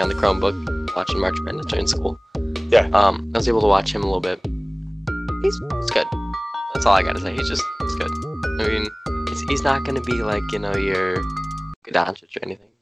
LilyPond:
<<
  \new Staff \with { instrumentName = "Synth bell" } { \time 4/4 \key bes \phrygian \tempo 4 = 143 f'''8 ees'''8 r8 f'''8 ees'''8 d'''8 ees'''4 | r1 | r1 | f'''8 ees'''8 r8 d'''8 bes''4 d'''8 bes''8 |
f'''8 ees'''8 r8 f'''8 ees'''8 d'''8 ees'''4 | ges'''8 f'''8 r8 ees'''8 ees'''8 d'''8 ees'''4 | f'''8 ees'''8 r8 f'''8 ees'''8 d'''8 ees'''4 | }
  \new Staff \with { instrumentName = "808-style bass" } { \clef bass \time 4/4 \key bes \phrygian ees,8 ees,8 ges,16 ees,16 ees,8 r8 ees,4 ees16 ees,16 | ees,8 ees,8 r8 ees,4 ees,4. | aes,,8 aes,,4 aes,,8 r8 aes,,4. | bes,,8 bes,,8. d16 bes,8 r8 bes,,8 r4 |
ees,8 ees,8 ges,16 ees,16 ees,8 r8 ees,4 ees16 ees,16 | ees,8 ees,8 r8 ees,4 ees,4. | aes,,8 aes,,4 aes,,8 r8 aes,,4. | }
  \new DrumStaff \with { instrumentName = "Drums" } \drummode { \time 4/4 <cymc bd>8 bd8 r8 bd8 sn8 bd8 r4 | bd8 bd8 r8 bd8 sn8 bd8 r4 | bd8 bd8 r8 bd8 sn8 bd8 r4 | bd8 bd8 r8 bd8 sn8 bd8 r4 |
<hh bd>8 <hh bd>8 hh8 <hh bd>8 \tuplet 3/2 { <hh sn>16 r16 r16 <hh bd>16 hh16 hh16 hh16 hh16 hh16 hh16 r16 r16 } | <hh bd>8 <hh bd>8 hh8 <hh bd>8 <hh sn>8 <hh bd>8 \tuplet 3/2 { hh16 r16 r16 <hh hho>16 hh16 hh16 } | <hh bd>8 <hh bd>8 hh8 <hh bd>8 \tuplet 3/2 { <hh sn>16 r16 r16 <hh bd>16 hh16 hh16 hh16 hh16 hh16 hh16 r16 r16 } | }
>>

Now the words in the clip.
on the Chromebook and watching March Madness during school. Yeah. Um I was able to watch him a little bit. He's he's good. That's all I gotta say. He's just he's good. I mean, it's he's not gonna be like, you know, your Doncic or anything.